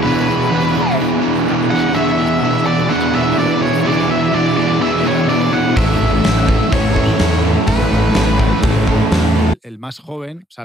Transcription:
<<
  \new Staff \with { instrumentName = "Lead electric guitar" } { \time 4/4 \key e \mixolydian \tempo 4 = 126 b'2 r4. fis''8 | e''4. d''8 fis''8 e''8 d''8 cis''8 | d''8 e''8 d''8 d''8 e''8 cis''8 d''8 fis''8 | e''2 cis''4. r8 |
b'2 r2 | }
  \new Staff \with { instrumentName = "Overdriven electric guitar" } { \time 4/4 \key e \mixolydian <e b d' gis'>8 <b d' gis'>8 <e b d' gis'>8 <b d' gis'>8 <e b d' gis'>8 <e b d' gis'>8 <e b d' gis'>8 <b d' gis'>8 | <e b d' gis'>8 <b d' gis'>8 <e b d' gis'>8 <b d' gis'>8 <e b d' gis'>8 <e b d' gis'>8 <e b d' gis'>8 <b d' gis'>8 | <e b d' gis'>8 <b d' gis'>8 <e b d' gis'>8 <b d' gis'>8 <e b d' gis'>8 <e b d' gis'>8 <e b d' gis'>8 <b d' gis'>8 | <a, e a cis' e' a'>8 <a cis' e' a'>8 <a, e a cis' e' a'>8 <a cis' e' a'>8 <a cis' e' a'>8 <a, e a cis' e' a'>8 <a cis' e' a'>8 <a cis' e' a'>8 |
<a, e a cis' e' a'>8 <a cis' e' a'>8 <a, e a cis' e' a'>8 <a cis' e' a'>8 <a cis' e' a'>8 <a, e a cis' e' a'>8 <a cis' e' a'>8 <a cis' e' a'>8 | }
  \new Staff \with { instrumentName = "Distorted electric guitar" } { \clef bass \time 4/4 \key e \mixolydian <e, b, e>4 <e, b, e>4 <e, b, e>8 <b, e>8 <e, b, e>8 <b, e>8 | <e, b, e>4 <e, b, e>4 <e, b, e>8 <b, e>8 <e, b, e>8 <b, e>8 | <e, b, e>4 <e, b, e>4 <e, b, e>8 <b, e>8 <e, b, e>8 <b, e>8 | <a, e a>4 <a, e a>4 <a, e a>8 <e a>8 <a, e a>8 <e a>8 |
<a, e a>4 <a, e a>4 <a, e a>8 <e a>8 <a, e a>8 <e a>8 | }
  \new Staff \with { instrumentName = "Overdriven electric guitar" } { \clef bass \time 4/4 \key e \mixolydian <e, b, e>4. <e, b, e>2~ <e, b, e>8 | <e, b, e>4. <e, b, e>2~ <e, b, e>8 | <e, b, e>4. <e, b, e>2~ <e, b, e>8 | <a, e a>4. <a, e a>2~ <a, e a>8 |
<a, e a>4. <a, e a>2~ <a, e a>8 | }
  \new Staff \with { instrumentName = "Picked electric bass" } { \clef bass \time 4/4 \key e \mixolydian r1 | r1 | r1 | a,,8 a,,8 a,,4 a,,4 e,4 |
a,,8 a,,8 a,,4 a,,4 e,4 | }
  \new DrumStaff \with { instrumentName = "Drums" } \drummode { \time 4/4 r4 r4 r4 r4 | r4 r4 r4 r4 | r4 r4 r4 r4 | <hho bd>4 <hho sn>8 bd8 <hho bd>8 bd8 <hho sn>4 |
<hho bd>4 <hho sn>8 bd8 <hho bd>8 bd8 <hho sn>4 | }
>>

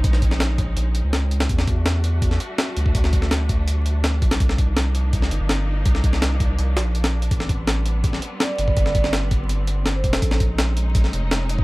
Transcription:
<<
  \new Staff \with { instrumentName = "Vibraphone" } { \time 4/4 \key c \lydian \tempo 4 = 165 r1 | r1 | r1 | r1 |
r1 | r2. d''4~ | d''16 d''8 r2 r8 c''8 a'16 | a'16 r2. r8. | }
  \new Staff \with { instrumentName = "String section" } { \time 4/4 \key c \lydian << { <aes ees'>1 | <g a fis'>1~ | <g a fis'>1 | <f bes ees'>1~ |
<f bes ees'>1 | <g b>1~ | <g b>1 | <aes ees'>1 | } \\ { <c' des'>1 | d'1~ | d'1~ | d'1~ |
d'1 | c'1~ | c'1 | des'1 | } >> }
  \new Staff \with { instrumentName = "Sub bass" } { \clef bass \time 4/4 \key c \lydian bes,,2 bes,,8. des,4~ des,16 | e,2~ e,8 r4 d,8~ | d,2.~ d,8 b,,8 | c,2~ c,8 g,,16 g,,4~ g,,16 |
c,2 c,8 bes,,4. | a,,2~ a,,8 r4 g,,8~ | g,,2.~ g,,8 e,,8 | bes,,2~ bes,,8 f,,16 f,,4~ f,,16 | }
  \new DrumStaff \with { instrumentName = "Drums" } \drummode { \time 4/4 <hh bd>16 sn16 <hh bd>16 sn16 <hh sn>8 <hh bd>8 hh8 hh8 <hh sn>8 hh16 <hh sn>16 | <hh bd>16 sn16 <hh bd>8 <hh sn>8 hh8 <hh bd>16 sn16 hh8 <hh sn>8 hh16 bd16 | <hh bd>16 sn16 <hh bd>16 sn16 <hh sn>8 <hh bd>8 hh8 hh8 <hh sn>8 <hh bd>16 <hh sn>16 | <hh bd>16 sn16 <hh bd>8 <hh sn>8 hh8 <hh bd>16 sn16 hh8 <hh sn>4 |
<hh bd>16 sn16 <hh bd>16 sn16 <hh sn>8 <hh bd>8 hh8 <hh sn>8 hh16 <hh sn>8 hh16 | <hh bd>16 sn16 <hh bd>8 <hh sn>8 hh8 <hh bd>16 sn16 hh8 <hh sn>8 hh16 bd16 | <hh bd>16 sn16 <hh bd>16 sn16 <hh sn>8 <hh bd>8 hh8 hh8 <hh sn>8 <hh bd>16 <hh sn>16 | <hh bd>16 sn16 <hh bd>8 <hh sn>8 hh8 <hh bd>16 sn16 hh8 <hh sn>8 hh16 bd16 | }
>>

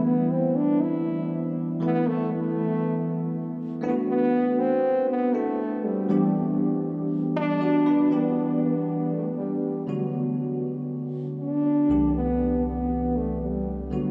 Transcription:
<<
  \new Staff \with { instrumentName = "French horn" } { \time 4/4 \key e \minor \tempo 4 = 119 b8 c'8 d'8 e'4. r8 b8 | a8 a2 r4 b8 | b4 c'4 b8 a4 g8~ | g4 r4. d'4. |
b4 b4 a8 g4 fis8~ | fis8 r2 d'4. | b4 b4 a8 g4 fis8 | }
  \new Staff \with { instrumentName = "Tine electric piano" } { \time 4/4 \key e \minor r1 | r1 | r1 | r2. <fis' d''>8 <d' b'>8~ |
<d' b'>8 r2. r8 | r1 | r1 | }
  \new Staff \with { instrumentName = "Tine electric piano" } { \time 4/4 \key e \minor <e a b e'>2.~ <e a b e'>8 <e a b e'>8~ | <e a b e'>2.~ <e a b e'>8 <a d' e' fis'>8~ | <a d' e' fis'>2~ <a d' e' fis'>8 <a d' e'>4. | <e g b d' g'>1 |
<e b d' g'>2.~ <e b d' g'>8 <d a b fis'>8~ | <d a b fis'>2.~ <d a b fis'>8 <c, c e a g'>8~ | <c, c e a g'>2.~ <c, c e a g'>8 <d a b fis'>8 | }
>>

